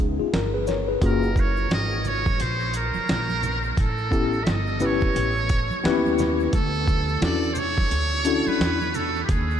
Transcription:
Already playing: upright bass C#2, tine electric piano B3 C#4 D#4
0.19 tine electric piano F4 G#4, muted upright bass stroke
0.33 upright bass G1, tine electric piano A#4, snare, closed hi-hat
0.54 tine electric piano G#4 B4
0.67 tine electric piano A#4 C#5, snare, shaker
0.88 tine electric piano G#4 B4
1.01 upright bass F#1, tine electric piano A#3 C#4 F4 F#4 G#4, muted trumpet A#4, kick, closed hi-hat, shaker
1.23 shaker
1.36 muted trumpet C#5, kick, high conga, shaker
1.57 shaker
1.70 upright bass G#1, muted trumpet D#5, snare, closed hi-hat, high conga, shaker
1.91 shaker
2.05 muted trumpet C#5, low conga, shaker
2.26 kick, high conga, shaker
2.39 upright bass A#1, muted trumpet C5, closed hi-hat, shaker
2.60 shaker
2.74 muted trumpet A#4, closed hi-hat, shaker
2.94 muted upright bass stroke, high conga, shaker
3.08 upright bass A#1, snare, closed hi-hat, shaker
3.29 high conga, shaker
3.43 low conga, shaker
3.63 shaker
3.77 upright bass A1, muted trumpet A4, kick, closed hi-hat, shaker
3.98 shaker
4.11 tine electric piano B3 C#4 E4 G4 A4, kick, high conga, shaker
4.33 shaker
4.44 upright bass G1, muted trumpet E5, snare, closed hi-hat, high conga, shaker
4.50 muted trumpet D#5
4.67 shaker
4.80 tine electric piano B3 C#4 E4 G4 B4, low conga, shaker
4.85 muted trumpet C#5
5.01 kick, high conga, shaker
5.15 upright bass A1, closed hi-hat, shaker
5.37 shaker
5.49 kick, closed hi-hat, shaker
5.71 muted upright bass stroke, high conga, shaker
5.84 upright bass D#2, tine electric piano B3 C#4 E4 G4 B4, snare, closed hi-hat, shaker
6.06 high conga, shaker
6.19 snare, low conga, shaker
6.40 shaker
6.53 upright bass D2, muted trumpet A4, kick, closed hi-hat, shaker
6.74 shaker
6.88 kick, high conga, shaker
7.08 shaker
7.21 upright bass E2, tine electric piano C#4 D4 E4 F#4 A4, muted trumpet D5, snare, closed hi-hat, high conga, shaker
7.43 shaker
7.53 muted trumpet C5, low conga, shaker
7.58 muted trumpet C#5
7.78 kick, high conga, shaker
7.91 upright bass D2, closed hi-hat, shaker
8.13 shaker
8.25 tine electric piano C#4 D4 E4 F#4, closed hi-hat, shaker
8.26 tine electric piano A4, shaker
8.47 muted trumpet B4, muted upright bass stroke, high conga, shaker
8.60 upright bass E2, snare, closed hi-hat, shaker
8.81 high conga, shaker
8.94 muted trumpet A4, low conga, shaker
9.16 shaker
9.24 muted trumpet G4
9.29 upright bass D#2, muted trumpet G#4, kick, closed hi-hat, shaker
9.51 shaker

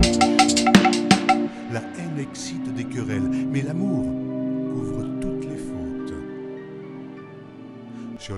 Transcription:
Already playing: analog synth pad A#3 D4 F4 D5
0.03 closed hi-hat
0.13 shaker
0.21 closed hi-hat, low woodblock
0.39 closed hi-hat, low woodblock
0.49 shaker
0.57 closed hi-hat, shaker
0.67 low woodblock
0.75 snare, closed hi-hat
0.85 low woodblock
0.93 closed hi-hat
1.11 snare, closed hi-hat, low woodblock
1.29 closed hi-hat, low woodblock
1.47 analog synth pad C4
1.74 analog synth pad D#4
2.12 analog synth pad G4 D#5
7.26 analog synth pad A#3
7.63 analog synth pad D4 F4
7.71 analog synth pad D5

